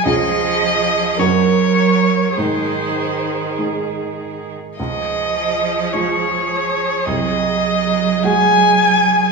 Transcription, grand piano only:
X:1
M:6/8
L:1/8
Q:3/8=52
K:Db
V:1 name="Grand piano"
[D,,DFA]3 [G,,DGB]3 | A,,3 [A,EA]3 | D,,3 [A,FA]3 | C,,3 [A,GA]3 |]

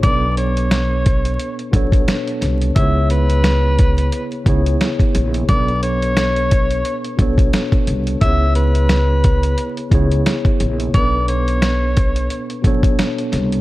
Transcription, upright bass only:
X:1
M:4/4
L:1/8
Q:"Swing 16ths" 1/4=88
K:Bdor
V:1 name="Upright bass" clef=bass
B,,,4 z B,,, z =C,, | C,,4 z C,, z ^A,,, | B,,,4 z B,,, z =C,, | C,,4 z C,, z ^A,,, |
B,,,4 z B,,, z =C,, |]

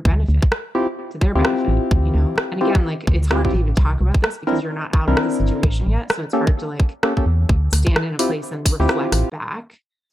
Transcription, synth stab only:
X:1
M:4/4
L:1/16
Q:"Swing 16ths" 1/4=129
K:Dm
V:1 name="Synth stab"
z6 [CEFG] z4 [CEFG]4- [CEFG]- | [CEFG]6 [CEFG] z4 z [CEFG] [CEFG] z2 | z6 [CDEB] z4 [CDEB]4- [CDEB] | z6 [B,^CGA] z4 z [B,CGA] [B,CGA] z2 |
z6 [CEFG] z4 [CEFG]4- [CEFG] |]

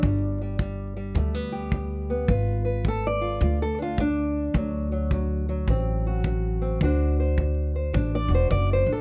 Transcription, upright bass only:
X:1
M:4/4
L:1/8
Q:"Swing" 1/4=106
K:Dmix
V:1 name="Upright bass" clef=bass
G,,,4 D,,4 | ^G,,,4 D,,4 | D,,4 A,,,4 | D,,4 A,,, E,,, F,,, A,,, |]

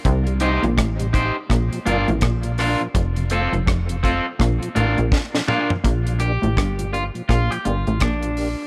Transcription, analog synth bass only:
X:1
M:4/4
L:1/16
Q:"Swing 16ths" 1/4=83
K:Bb
V:1 name="Analog synth bass" clef=bass
C,,3 B,,, A,,,3 z B,,, z G,,, A,,, B,,,3 z | F,,,3 F,,, F,,,3 z B,,, z A,,, B,,, z4 | B,,,3 A,,, G,,,3 z B,,, z G,,, A,,, B,,,3 z |]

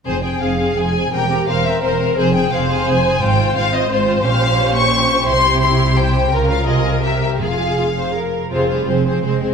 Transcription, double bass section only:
X:1
M:3/4
L:1/8
Q:1/4=171
K:Fm
V:1 name="Double bass section" clef=bass
F,,,2 F,,,2 F,,,2 | =E,,,2 E,,,2 E,,,2 | F,,,2 F,,,2 F,,,2 | A,,,2 A,,,2 A,,,2 |
B,,,6 | C,,6 | D,,2 C,,4 | F,,,4- F,,, z |
F,,,2 F,,,2 F,,,2 |]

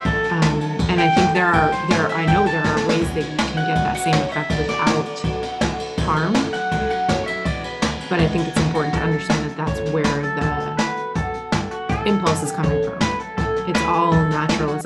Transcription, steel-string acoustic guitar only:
X:1
M:4/4
L:1/8
Q:1/4=162
K:A
V:1 name="Steel-string acoustic guitar"
[A,,E,F,A,CA] [F,A,CA] [F,A,CA] [F,A,CA] [A,,E,F,A,CA] [F,A,CA] [F,A,CA] [F,A,CA] | [A,,E,F,A,CA] [F,A,CA] [F,A,CA] [F,A,CA] [A,,E,F,A,CA] [F,A,CA] [F,A,CA] [F,A,CA] | [E,G,B,CG] [B,CG] [G,B,CG] [B,CG] [E,G,B,CG] [B,CG] G [B,CG] | [D,F,B,FA] [B,FA] [F,B,FA] [B,FA] [D,F,B,FA] [B,FA] [F,B,FA] [B,FA] |
[A,,E,F,A,CA] [F,A,CA] [F,A,CA] [F,A,CA] [A,,E,F,A,CA] [F,A,CA] [F,A,CA] [F,A,CA] | [E,G,B,CG] [B,CG] [G,B,CG] [B,CG] [E,G,B,CG] [B,CG] [G,B,CG] [B,CG] | [A,,E,F,A,CA] [F,A,CA] A [F,A,CA] [A,,E,F,A,CA] [F,A,CA] [F,A,CA] [F,A,CA] | [D,F,B,FA] [B,FA] [F,B,FA] [B,FA] [D,F,B,FA] [B,FA] [B,A] [B,FA] |
[A,,E,F,A,CA] [F,A,CA] [F,A,CA] [F,A,CA] [A,,E,F,A,CA] [F,A,CA] [F,A,CA] [F,A,CA] | [A,,E,F,A,CA] [F,A,CA] [F,A,CA] [F,A,CA] [A,,E,F,A,CA] [F,A,CA] [F,A,CA] [F,A,CA] |]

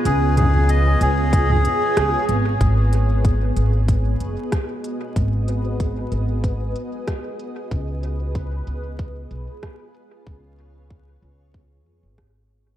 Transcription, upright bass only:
X:1
M:4/4
L:1/16
Q:1/4=94
K:G#dor
V:1 name="Upright bass" clef=bass
C,,6 C,,4 z2 C,, z G,,,2 | G,,,6 G,,,4 F,,, z4 z | G,,,6 G,,,4 z6 | C,,6 C,,4 B,,, z4 z |
C,,6 C,,4 E,, G,,,4- G,,, |]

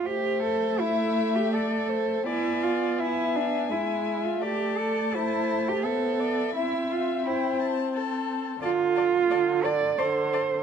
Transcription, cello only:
X:1
M:3/4
L:1/16
Q:1/4=84
K:Am
V:1 name="Cello"
G2 A2 E3 G A4 | E2 F2 E2 D2 E3 F | G2 A2 E3 G A4 | E2 F2 E2 z6 |
F6 d2 c4 |]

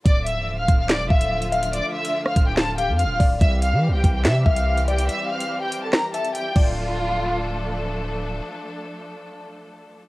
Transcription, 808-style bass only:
X:1
M:4/4
L:1/16
Q:1/4=143
K:Dm
V:1 name="808-style bass" clef=bass
D,,,3 C,,,3/2 D,,,3/2 D,,,3 E,,, D,,,6- | D,,, z4 z D,,,4- D,,, F,,3/2 D,,,3/2 D,,,2 | C,,3 E,3/2 C,,3/2 C,,2 C,2 C,,6 | z12 z2 D,,,2- |
D,,,16 | z16 |]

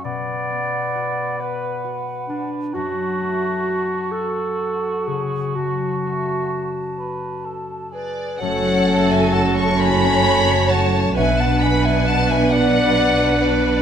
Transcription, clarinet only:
X:1
M:6/8
L:1/8
Q:3/8=44
K:F#m
V:1 name="Clarinet"
d3 B z D | F3 A2 G | F4- F z | F6 |
D3 D3 |]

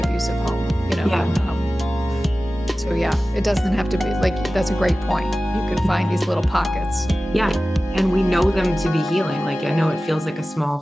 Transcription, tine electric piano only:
X:1
M:4/4
L:1/8
Q:1/4=68
K:Bbm
V:1 name="Tine electric piano"
[A,B,DFB] [A,B,CDFB]3 z4 | [A,CEGc] [A,CEGc]3 z4 | [A,CEFc] [A,CEFc]3 z4 |]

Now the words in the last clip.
abusive home, you know? Yeah. Um, so yeah, it doesn't have to be like, that's a great point. You can find these little pockets. Yeah. And we know them to be healing. Like I know it feels like a small